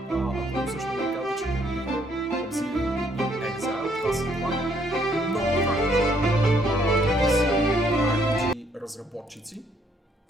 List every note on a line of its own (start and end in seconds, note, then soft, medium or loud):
0.10 0.47 C2 soft
0.10 0.18 E4 medium
0.32 0.54 F4 medium
0.55 0.64 C4 soft
0.55 0.59 G4 medium
0.55 0.63 C5 soft
0.55 0.63 G5 soft
0.67 0.71 A4 medium
0.77 0.98 G4 medium
0.99 1.08 C4 soft
0.99 1.21 E4 medium
0.99 1.07 C5 soft
0.99 1.08 G5 soft
1.22 1.43 G4 medium
1.43 1.80 C2 soft
1.43 1.66 F4 medium
1.65 1.87 E4 medium
1.87 1.96 C4 soft
1.87 1.95 D4 medium
1.87 1.96 C5 soft
1.87 1.95 A5 soft
2.10 2.31 E4 medium
2.31 2.39 C4 soft
2.31 2.39 F4 medium
2.31 2.41 C5 soft
2.31 2.39 A5 soft
2.53 2.75 D4 medium
2.75 3.12 C2 medium
2.75 2.97 E4 medium
2.97 3.05 F4 medium
3.18 3.27 C4 soft
3.18 3.23 G4 medium
3.18 3.26 C5 soft
3.18 3.28 G5 soft
3.31 3.41 A4 medium
3.41 3.62 G4 medium
3.62 3.70 C4 soft
3.62 3.84 E4 medium
3.62 3.71 C5 soft
3.62 3.71 G5 soft
3.85 4.07 A4 medium
4.06 4.43 E1 medium
4.06 4.29 G4 medium
4.29 4.50 F4 medium
4.50 4.58 C4 soft
4.50 4.72 E4 medium
4.50 4.59 C5 soft
4.50 4.59 G5 medium
4.72 4.93 F4 medium
4.93 5.02 C4 soft
4.93 5.15 G4 medium
4.93 5.01 C5 soft
4.93 5.03 G5 soft
5.15 5.36 E4 medium
5.36 5.76 F1 medium
5.36 6.60 D4 medium
5.36 5.57 F4 medium
5.36 5.76 D5 medium
5.36 6.18 F5 medium
5.58 5.79 G4 medium
5.79 6.21 G1 medium
5.79 5.90 A4 medium
5.79 6.63 C5 medium
5.91 6.01 B4 medium
6.01 6.09 A4 medium
6.21 6.64 A1 medium
6.21 6.31 F4 medium
6.21 6.62 D5 medium
6.44 6.52 A4 medium
6.64 7.06 G1 medium
6.64 7.06 E4 medium
6.64 6.73 G4 medium
6.64 7.06 B4 medium
6.64 7.06 D5 medium
6.86 7.07 A4 medium
7.07 7.50 B1 medium
7.07 7.49 D4 medium
7.07 7.12 B4 medium
7.07 7.49 D5 medium
7.07 7.50 G5 medium
7.19 7.29 C5 medium
7.29 7.50 B4 medium
7.49 7.93 A1 medium
7.49 7.93 D4 medium
7.49 7.72 G4 medium
7.49 7.92 D5 medium
7.49 7.93 F5 medium
7.73 7.94 F4 medium
7.92 8.34 A1 medium
7.92 8.34 C4 medium
7.92 8.15 D4 medium
7.92 8.33 C5 medium
7.92 8.33 E5 medium
8.15 8.37 E4 medium
8.36 8.53 F1 medium
8.36 8.53 C4 medium
8.36 8.48 F4 medium
8.36 8.53 C5 medium
8.36 8.53 A5 medium
8.49 8.53 G4 medium